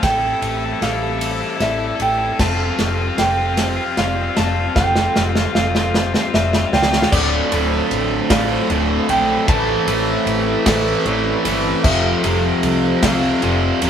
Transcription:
Already playing: A3 C4
0.03 A1 A2 E3 G3 E4 G4 A4 G5, kick, snare, ride
0.11 E4 A4
0.18 E4 A4
0.27 E4 A4
0.33 E4 A4
0.42 A1 C4 E4 A4, ride
0.49 E4 A4
0.57 E4 A4
0.65 E4 A4
0.72 E4 A4
0.80 A1 E4 A4 F5, snare, ride
0.87 E4 A4
0.94 E4 A4
1.02 E4 A4
1.09 E4 A4
1.18 C4 E4 A4 C5, ride
1.25 E4 A4
1.32 E4 A4
1.41 E4 A4
1.49 E4 A4
1.56 A1 E4 A4
1.60 E4 A4 D5 E5, snare, ride
1.71 E4 A4
1.79 E4 A4
1.86 E4 A4
1.95 E4 A4
2.00 A1 E4 A4 G5, ride
2.09 E4 A4
2.17 E4 A4
2.24 E4 A4
2.33 E4 A4
2.39 F1 F2 G3 C4 F4 A4 A5, kick, snare, crash
2.47 C4 F4
2.55 C4 F4
2.62 C4 F4
2.70 C4 F4
2.77 F1 G3 C4 F4, snare, ride
2.85 C4 F4
2.93 C4 F4
3.01 C4 F4
3.07 C4 F4
3.17 F1 C4 F4 A4 G5, snare, ride
3.23 C4 F4
3.31 C4 F4
3.38 C4 F4
3.46 C4 F4
3.53 C4 F4
3.57 G3 C4 F4 C5, snare, ride
3.68 C4 F4
3.77 C4 F4
3.83 C4 F4
3.92 C4 F4
3.97 F1 C4 F4 D5 F5, snare, ride
4.07 C4 F4
4.15 C4 F4
4.21 C4 F4
4.30 C4 F4
4.36 F1 C4 F4 A5, snare, ride
4.44 C4 F4
4.51 C4 F4
4.60 C4 F4
4.67 C4 F4
4.76 F1 F2 C4 F4 A4 G5, kick, snare
4.83 C4 F4
4.91 C4 F4
4.96 snare
5.00 C4 F4
5.06 C4 F4
5.13 F1 G3 C4 F4, snare
5.22 C4 F4
5.30 C4 F4 F5
5.36 C4 F4, snare
5.45 C4 F4
5.53 F1 C4 F4 A4 F5, snare
5.59 C4 F4
5.68 C4 F4
5.75 C4 F4, snare
5.83 C4 F4
5.90 C4 F4
5.94 G3 C5, snare
5.98 C4 F4
6.06 C4 F4
6.13 C4 F4, snare
6.21 C4 F4
6.27 C4 F4
6.33 F1 C4 F4 D5 E5, snare
6.44 C4 F4
6.52 C4 F4, snare
6.59 C4 F4
6.66 C4 F4
6.73 C#2 C4 F4 G5, snare
6.82 C4 F4, snare
6.90 C4 F4, snare
6.97 C4 F4
7.02 C4 F4, snare
7.12 D1 D2 A2 D3 A3 C4 D4 F4 A4 C5 D5, kick, crash
7.51 D1 D2 A2 D3 A3, ride
7.91 A1 C4 A4, ride
8.30 A1 D2 A2 D3 F4 C5 F5, kick, snare, ride
8.69 D1 D2 A2 D3 C4, ride
9.09 A#1 D2 A2 D3 A3 G5, ride
9.47 A1 A2 E3 A3 C4 E4 G4 A4 C5 A5, kick, ride
9.87 A1 A2 E3 A3 C4, ride
10.26 A1 E4 A4, ride
10.66 A1 A2 E3 A3 A4 C5, kick, snare, ride
11.05 A1 A2 E3 A3 E4 D5, ride
11.45 G1 A2 E3 A3 C4, ride
11.83 F1 F2 C3 F3 F4 A4 C5 E5, kick, crash
12.24 F1 F2 C3 F3 G3, ride
12.63 C2 C4 A4, ride
13.03 C2 F2 C3 F3 F4 F5, kick, snare, ride
13.42 F1 F2 C3 F3 C4 D5, ride
13.82 D1 F2 C3 F3 G3, ride

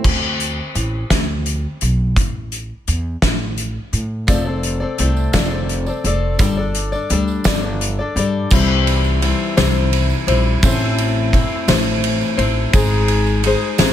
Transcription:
Already playing: C4
0.04 D2, kick, crash
0.40 closed hi-hat
0.75 A1, closed hi-hat
1.10 D2, kick, snare, closed hi-hat
1.46 closed hi-hat
1.81 B1, closed hi-hat
2.16 A1, kick, closed hi-hat
2.52 closed hi-hat
2.87 E2, closed hi-hat
3.22 A1, kick, snare, closed hi-hat
3.57 closed hi-hat
3.93 A2, closed hi-hat
4.27 F1 F3 A3 C4 A4 D5, kick, closed hi-hat, tambourine
4.45 C4 A4 D5
4.63 closed hi-hat
4.80 C4 A4 D5
4.98 C2 A3 C4 A4 D5, closed hi-hat, tambourine
5.17 tambourine
5.33 F1 F3 A3 C4 A4 D5, kick, snare, closed hi-hat, tambourine
5.50 C4 A4 D5
5.69 closed hi-hat
5.86 C4 A4 D5, tambourine
6.04 F1 A3 C4 A4 D5, closed hi-hat
6.39 G1 G3 D4 A4 D5, kick, closed hi-hat, tambourine
6.57 D4 A4 D5
6.74 closed hi-hat
6.92 D4 A4 D5, tambourine
7.09 D2 G3 D4 A4 D5, closed hi-hat, tambourine
7.28 tambourine
7.44 G1 G3 D4 A4 D5, kick, snare, closed hi-hat, tambourine
7.62 D4 A4 D5, tambourine
7.81 closed hi-hat
7.99 D4 A4 D5
8.16 G2 G3 D4 A4 D5, closed hi-hat
8.51 C2 C3 E3 G3 C4 E4, kick, crash, tambourine
8.55 C5
8.87 ride
9.04 tambourine
9.22 G3 C4 E4 C5, ride, tambourine
9.57 C2 C3 E3 G3 C4 E4 C5, snare, ride, tambourine
9.93 ride, tambourine
10.10 tambourine
10.27 A#1 G3 C4 E4 C5, ride
10.63 A1 A2 E3 A3 C4 E4 C5, kick, ride, tambourine
10.98 ride
11.33 A3 C4 E4 C5, kick, ride, tambourine
11.68 A1 A2 E3 A3 C4 E4 C5, snare, ride, tambourine
12.04 ride, tambourine
12.21 tambourine
12.37 A1 A3 C4 E4 C5, ride
12.73 G#1 G#3 D#4 G#4 C5, kick, ride, tambourine
13.08 ride
13.27 tambourine
13.43 G#3 D#4 G#4 C5, ride, tambourine
13.78 G#1 G#3 D#4 G#4 C5, snare, ride, tambourine

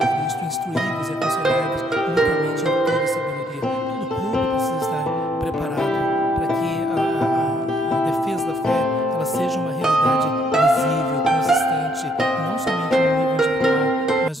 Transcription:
0.01 C3 G5
0.75 C3 E4 D#5
1.22 G4 D#5
1.45 C5
1.49 C3 E4
1.92 A#4
1.96 G4
2.17 A#4
2.21 D3
2.66 E3 C5
2.87 C5
2.92 F3
3.62 F3 C4
4.11 A4
4.33 F3 C4
4.82 A4
5.06 E3
5.54 D3
5.77 C3 G3 E4 G4
6.49 C3 E4
6.97 G4
7.21 C3 E4
7.68 G4
7.91 C3 E4
8.38 G4
8.64 F3 A3 C4 A4 C5
9.34 F3 C4
9.81 A4 D#5
10.05 F3 C4
10.52 A4 F5
10.76 F3 C4
11.24 A4 G5
11.45 F3 G5
12.19 F3 C4 D#5
12.66 A4 D#5
12.91 F3 C4 C5
13.39 A#4
13.60 F3 C4 A#4
14.08 A4 C5

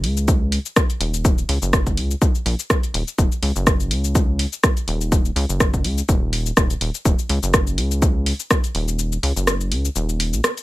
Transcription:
0.04 C#2, open hi-hat
0.17 cabasa
0.28 kick, cabasa
0.52 open hi-hat
0.66 cabasa
0.76 kick, cross-stick, cabasa
0.90 open hi-hat, cabasa
1.00 D#1, open hi-hat
1.14 cabasa
1.25 kick, cabasa
1.38 cabasa
1.49 C#2, open hi-hat
1.62 F#1, cabasa
1.73 kick, cross-stick, cabasa
1.87 kick, open hi-hat, cabasa
1.97 C#2, open hi-hat
2.11 cabasa
2.22 kick, cabasa
2.35 cabasa
2.46 A#1, open hi-hat
2.59 cabasa
2.70 kick, cross-stick, cabasa
2.83 open hi-hat, cabasa
2.94 D#1, open hi-hat
3.08 cabasa
3.18 D#1, kick, cabasa
3.32 cabasa
3.42 C#2, open hi-hat
3.56 F#1, cabasa
3.67 kick, cross-stick, cabasa
3.80 cabasa
3.91 C#2, open hi-hat
4.04 cabasa
4.15 kick, cabasa
4.39 open hi-hat
4.53 cabasa
4.63 kick, cross-stick, cabasa
4.77 open hi-hat, cabasa
4.88 D#1, open hi-hat
5.01 cabasa
5.12 kick, cabasa
5.25 cabasa
5.36 C#2, open hi-hat
5.49 F#1, cabasa
5.60 kick, cross-stick, cabasa
5.74 kick, cabasa
5.84 C#2, open hi-hat
5.98 cabasa
6.09 D#1, kick, cabasa
6.33 open hi-hat
6.46 cabasa
6.57 D#1, kick, cross-stick, cabasa
6.70 open hi-hat, cabasa
6.81 D#1, open hi-hat
6.94 cabasa
7.05 D#1, kick, cabasa
7.19 cabasa
7.29 C#2, open hi-hat
7.43 F#1, cabasa
7.54 kick, cross-stick, cabasa
7.67 cabasa
7.78 C#2, open hi-hat
7.91 cabasa
8.02 kick, cabasa
8.26 open hi-hat
8.40 cabasa
8.51 kick, cross-stick, cabasa
8.64 open hi-hat, cabasa
8.75 D#1, open hi-hat
8.88 cabasa
8.99 cabasa
9.12 cabasa
9.23 C#2, open hi-hat
9.36 F#1, cabasa
9.47 cross-stick, cabasa
9.61 cabasa
9.72 C#2, open hi-hat
9.85 cabasa
9.96 D#1, cabasa
10.09 cabasa
10.20 open hi-hat
10.33 A#1, cabasa
10.44 cross-stick, cabasa
10.57 open hi-hat, cabasa

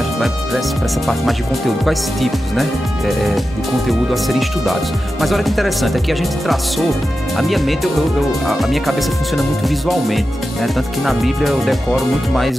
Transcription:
Already playing: A#3 C#5 D#5 F5 G5
0.00 G3
0.11 D#3 A#3 C#4 D#4 G4, shaker
0.24 G3, kick, snare, shaker
0.38 G4, shaker
0.49 D#3 G3 A#3 C#4 G4, open hi-hat, shaker
0.64 C#2 C#4, shaker
0.76 G2 G3, kick, shaker
0.89 D#2 D#3 A#3 C#4 D#4 G4, shaker
1.02 G3, open hi-hat, shaker
1.15 G4, shaker
1.28 G3, kick, snare, shaker
1.42 A#1 D#3 A#3 C#4 G4, shaker
1.54 G3, open hi-hat, shaker
1.68 D#4, shaker
1.80 G#1 D#3 G3 G#3 C4 G4 C5 D#5, kick, shaker
1.94 C4
2.06 G#1 G3, open hi-hat, shaker
2.20 D#3 G#3 C4 D#4 G4, shaker
2.33 G3, kick, snare, shaker
2.46 G4, shaker
2.58 D#3 G3 G#3 C4 G4, open hi-hat, shaker
2.72 D#2 C4 G#4, shaker
2.85 G3, kick, shaker
2.98 D#3 G#3 C4 D#4 G4, shaker
3.10 C2 G3, open hi-hat, shaker
3.25 D#2 G4, shaker
3.37 D#2 G3, kick, snare, shaker
3.50 G#1 D#3 G#3 C4 G4
3.63 G3 G#4, open hi-hat, shaker
3.77 G#1 D#4, shaker
3.89 D#3 G3 G#3 C4 G4 D#5 F5, kick, shaker
4.03 C4
4.16 G#1 G3, open hi-hat, shaker
4.29 D#3 G#3 C4 D#4 G4, shaker
4.41 G3, kick, snare, shaker
4.56 G4, shaker
4.67 D#3 G3 G#3 C4 G4, open hi-hat, shaker
4.81 D#2 C4, shaker
4.93 G#1 G3, kick, shaker
5.07 D#3 G#3 C4 D#4 G4, shaker
5.19 G#1 G3, open hi-hat, shaker
5.33 D#2 G4, shaker
5.46 D#2 G3, kick, snare, shaker
5.60 D#3 G#3 C4 G4
5.72 G#1 G3, open hi-hat, shaker
5.86 D#2 D#4, shaker
5.98 D#3 G#3 C4 C#4 F4 D#5, kick, shaker
6.12 C#4
6.24 C#2 G#3, open hi-hat, shaker
6.38 D#3 C4 C#4 D#4 F4, shaker
6.50 G#3, kick, snare, shaker
6.64 F4, shaker
6.76 D#3 G#3 C4 C#4 F4 G4, open hi-hat, shaker
6.91 G#1 C#4 G#4, shaker
7.02 G#3 C5, kick, shaker
7.16 D#3 C4 C#4 D#4 F4, shaker
7.28 F2 G#3, open hi-hat, shaker
7.42 G#2 F4, shaker
7.55 G#1 G#3, kick, snare, shaker
7.68 C#2 D#3 C4 C#4 F4
7.81 G#3 A#4, open hi-hat, shaker
7.95 C#2 D#4, shaker
8.07 D#3 G#3 C4 C#4 F4 G#4 F5, kick, shaker
8.21 C#4 C5, shaker
8.33 C#2 G#3, open hi-hat, shaker
8.47 D#3 C4 C#4 D#4 F4, shaker
8.59 G#3 C#5, kick, snare, shaker
8.73 F4 A#4, shaker
8.85 D#3 G#3 C4 C#4 F4 C5, open hi-hat, shaker
9.00 G#1 C#4, shaker
9.11 C#2 G#3, kick, shaker
9.25 D#3 C4 C#4 D#4 F4, shaker
9.38 G#1 D#4, open hi-hat, shaker
9.52 G#2 G#3, shaker
9.64 F2 D#4, kick, snare, shaker
9.77 D#3 C4 C#4 D#4 F4
9.90 D#4, open hi-hat, shaker
10.04 F4, shaker
10.16 A#1 F3 A#3 C#4 G#4 F5 C#6, kick, shaker
10.42 A#1 C4, open hi-hat, shaker
10.56 F3 A#3 G#4, shaker
10.68 D#4, kick, snare, shaker
10.83 shaker
10.94 F3 A#3 G4 G#4, open hi-hat, shaker
11.08 G#1 A#3 G#4, shaker
11.20 kick, shaker
11.34 F3 A#3 C#4 G#4, shaker
11.46 D#2 C4, open hi-hat, shaker
11.60 G#2 A#3, shaker
11.72 G#1 D#4, kick, snare, shaker
11.86 A#1 F3 A#3 G#4
11.98 G#4 A#4, open hi-hat, shaker
12.12 A#1 G#3, shaker
12.24 F3 A#3 C#4 G#4 C#5, kick, shaker

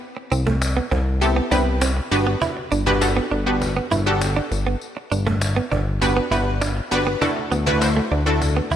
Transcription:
Already playing: B3 C4 E4 G4 B4
0.02 cajon slap
0.17 muted clean electric guitar stroke, cajon slap
0.31 C2 C4, tambourine
0.47 A3, cajon bass
0.61 muted clean electric guitar stroke, cajon slap, tambourine
0.77 B3, cajon slap
0.91 C2 C4, cajon bass
1.06 cajon slap
1.21 B3 C4 E4 G4 A4, muted clean electric guitar stroke, tambourine
1.36 B3, cajon slap
1.51 C2 B3 C4 D4 E4 G4 B4, cajon bass, tambourine
1.67 cajon slap
1.81 C4, cajon slap, tambourine
1.97 muted clean electric guitar stroke, cajon slap
2.11 G1 B3 D4 F#4 G4 B4, tambourine
2.27 B3, cajon slap
2.41 E4, cajon bass, tambourine
2.57 muted clean electric guitar stroke, cajon slap
2.71 G1 D4, cajon slap, tambourine
2.86 B3 D4 F#4 G4 B4, cajon bass
3.01 B3 D4 F#4 G4 A4, muted clean electric guitar stroke, cajon slap, tambourine
3.17 B3, cajon slap
3.31 G1 D4, cajon slap
3.46 B3 D4 F#4 G4 B4
3.62 muted clean electric guitar stroke, cajon bass, cajon slap, tambourine
3.76 B3, cajon slap
3.91 G1 E4, cajon bass, tambourine
4.06 B3 D4 F#4 G4 A4, cajon slap
4.21 cajon slap, tambourine
4.37 D4, cajon slap
4.52 G1, muted clean electric guitar stroke, tambourine
4.67 B3, cajon slap
4.81 cajon slap, tambourine
4.96 muted clean electric guitar stroke, cajon slap
5.11 G1 D4, cajon slap, tambourine
5.27 A3, cajon bass
5.41 muted clean electric guitar stroke, cajon slap, tambourine
5.56 B3, cajon slap
5.72 G1 D4, cajon bass
5.86 cajon slap
6.01 B3 D4 F#4 G4 B4, muted clean electric guitar stroke, cajon bass, cajon slap, tambourine
6.17 B3, cajon slap
6.31 G1 B3 D4 E4 F#4 G4 B4, cajon bass, tambourine
6.47 cajon slap
6.61 D4, cajon slap, tambourine
6.77 muted clean electric guitar stroke, cajon slap
6.91 G1 B3 D4 F#4 G4 B4, tambourine
7.07 B3, cajon slap
7.21 A3 D4 E4 F#4 A4, cajon bass, tambourine
7.37 muted clean electric guitar stroke, cajon slap
7.52 D2 B3, cajon slap, tambourine
7.66 A3 D4 E4 F#4 B4, cajon bass
7.81 A3 D4 E4 F#4 C5, muted clean electric guitar stroke, cajon slap, tambourine
7.97 A3, cajon slap
8.12 D2 D4, cajon slap
8.26 A3 D4 E4 F#4 A4, cajon slap
8.42 muted clean electric guitar stroke, cajon bass, cajon slap, tambourine
8.57 B3, cajon slap
8.71 D2 E4, cajon bass, tambourine

